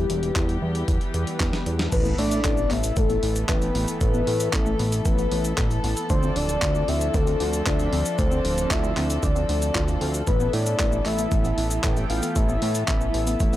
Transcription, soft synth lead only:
Already playing: G4
1.93 B4
2.19 D5
2.71 E5
2.97 A4
3.49 B4
4.01 B4
4.53 A4
5.06 B4
6.10 C5
6.36 D5
6.88 E5
7.14 A4
7.67 D5
8.19 C5
8.71 E5
9.23 D5
10.28 B4
10.53 D5
11.06 E5
12.10 F5
12.36 E5
12.88 E5

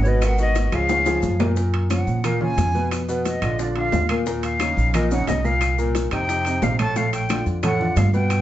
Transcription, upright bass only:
Already playing: G#1
0.72 C#2
1.23 F#2
2.07 A#2
2.58 F2
3.42 A#1
3.93 D#2
4.77 A#1
5.28 C2
6.11 F2
6.62 A#1
7.46 F2
7.96 G2

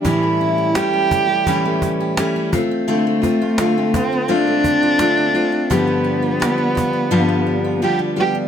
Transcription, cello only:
0.05 E4
0.76 G4
2.90 A3
3.95 C4
4.31 D4
5.73 B3
7.84 G4
8.20 G4

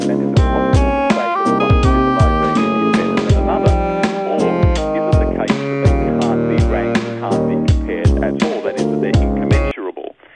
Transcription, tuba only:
0.00 C#2
0.37 C2
1.46 C2
1.84 C3
2.20 D#2
2.56 F#1
2.80 A1
2.92 F#1
3.30 F1
4.39 F1
5.13 F1
5.86 D#2
7.31 D#2
8.05 C#2
8.78 D2
9.14 C#2

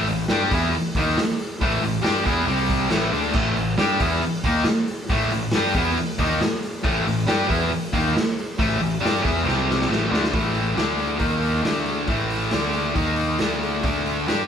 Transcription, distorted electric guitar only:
0.07 A2 E3
0.30 G3 D4 G4
0.52 E3 B3 E4
0.96 D#3 A#3 D#4
1.19 muted distorted electric guitar stroke
1.61 A2 E3 A3
1.82 A2 E3
2.02 G3 D4 G4
2.24 E3 B3 E4
2.47 C3 G3 C4
2.90 A2 E3 A3
3.12 D3 A3 D4
3.34 A2 E3 A3
3.56 A2 E3
3.78 G3 D4 G4
4.00 E3 B3 E4
4.45 D#3 A#3 D#4
4.67 muted distorted electric guitar stroke
5.09 A2 E3 A3
5.32 A2 E3
5.54 G3 D4 G4
5.75 E3 B3 E4
6.18 D#3 A#3 D#4
6.43 muted distorted electric guitar stroke
6.83 A2 E3 A3
7.07 A2 E3
7.27 G3 D4 G4
7.47 E3 B3 E4
7.92 D#3 A#3 D#4
8.14 muted distorted electric guitar stroke
8.59 A2 E3 A3
8.80 A2 E3
9.01 G3 D4 G4
9.22 E3 B3 E4
9.45 C3 G3 C4
9.88 A2 E3 A3
10.11 D3 A3 D4
10.32 A2 E3 A3
10.75 D3 A3 D4
11.18 D#3 A#3 D#4
11.63 D3 A3 D4
12.08 A2 E3 A3
12.53 D3 A3 D4
12.95 D#3 A#3 D#4
13.40 D3 A3 D4
13.84 D3 A3 D4
14.27 G3 D4 G4

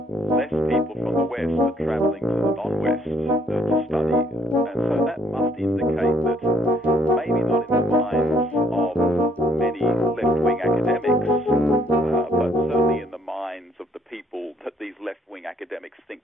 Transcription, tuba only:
0.08 G#1
0.51 D#2
0.95 A#1
1.37 E2
1.79 D#2
2.22 A#1
2.64 G#1
3.05 D#2
3.47 G#1
3.90 D#2
4.31 A#1
4.74 A#1
5.17 G#1
5.58 G2
5.81 D#2
6.01 D#2
6.43 A#1
6.84 D#2
7.26 A#1
7.69 G#1
8.11 D#2
8.55 A#1
8.95 F2
9.37 D#2
9.80 A#1
10.22 D#2
10.63 A#1
11.07 G#1
11.49 D2
11.89 D#2
12.32 F2
12.53 D#2
12.74 D#2

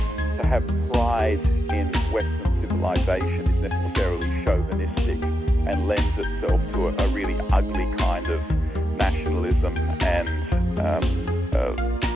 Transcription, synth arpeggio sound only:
Already playing: C6
0.18 G#6
0.43 D#3
0.69 G3
0.94 A#3
1.19 G4
1.69 G5
1.95 A#5
2.20 G6
2.45 F3
2.70 G#3
2.95 C4
3.21 G#4
3.71 G#5
3.96 C6
4.21 G#6
4.47 D#3
4.72 G3
4.97 A#3
5.22 G4
5.73 G5
5.98 A#5
6.23 G6
6.48 D#3
6.74 G#3
6.99 C4
7.24 G#4
7.75 G#5
8.00 C6
8.25 G#6
8.50 D#3
8.75 G3
9.01 A#3
9.26 G4
9.76 G5
10.01 A#5
10.27 G6
10.52 F3
10.77 G#3
11.02 C4
11.27 G#4
11.78 F5
12.03 A#5

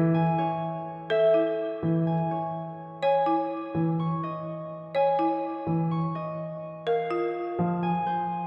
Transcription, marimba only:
1.10 A4
1.34 E4
3.03 C#5
3.26 E4
4.95 C#5
5.19 E4
6.87 A#4
7.11 F4

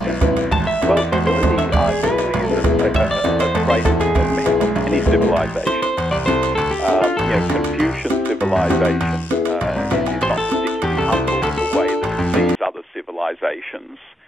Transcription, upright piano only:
0.06 B3 E4 B4
0.22 B3 E4 B4
0.82 C4 E4 A4
1.27 C4 E4 A4
1.43 C4 E4 A4
2.03 B3 E4 G#4
2.50 B3 E4 G#4
2.64 B3 E4 G#4
3.25 C4 E4 A4
3.70 C4 E4 A4
3.85 C4 E4 A4
4.45 B3 E4 G#4
4.91 B3 E4 G#4
5.06 B3 E4 G#4
5.66 C4 E4 A4
6.27 C4 E4 A4
6.88 D4 F4 A4
7.48 D4 F4 A4
8.10 C4 E4 G4
8.69 C4 E4 G4
9.31 B3 E4 G#4
9.77 D5
9.91 B3 E4 B4 E5
10.07 G#5
10.52 C4 E4 A4
11.12 C4 E4 A4
11.74 D4 F4 A4
12.34 D4 F4 A4

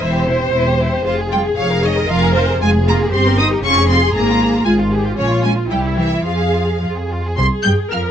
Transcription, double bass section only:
0.01 E1
0.54 E1
1.06 F1
1.58 F1
2.09 F1
2.60 F1
3.13 G1
3.63 F1
4.15 G#1
4.66 G#1
5.17 A#1
5.70 C2
6.25 F2
6.83 F2
7.38 C2
7.65 G2
7.91 F2

